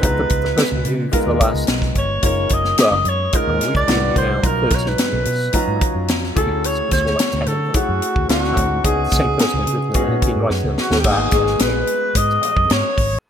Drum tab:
CC |----------------|----------------|----------------|----------------|
HH |x-x-x-x-x-x-x-x-|x-x-x-x-x-x-x-x-|x-x-x-x-x-x-x-x-|x-x-x-x-x-x-x-x-|
SD |---oo-------oo--|---oo-----o-o---|--ooo-------oo--|--ooo-------oo--|
BD |o-o-----o-o--oo-|o-o-----o--o--o-|o-o-----o-o---o-|--o-----o--o--o-|

CC |----------------|x---------------|
HH |x-x-x-x-x-x-----|--x-x-x-x-x-x-o-|
SD |--o-o-------o-oo|--ooo-------o---|
BD |o-o-----o-o-----|o-o-----o--o--o-|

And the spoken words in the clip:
And the the person who for the last, well, I mean, we've been here now thirteen years. We we saw like ten of them. And the same person had written them and had been writing them before that and i think they got a bit tired of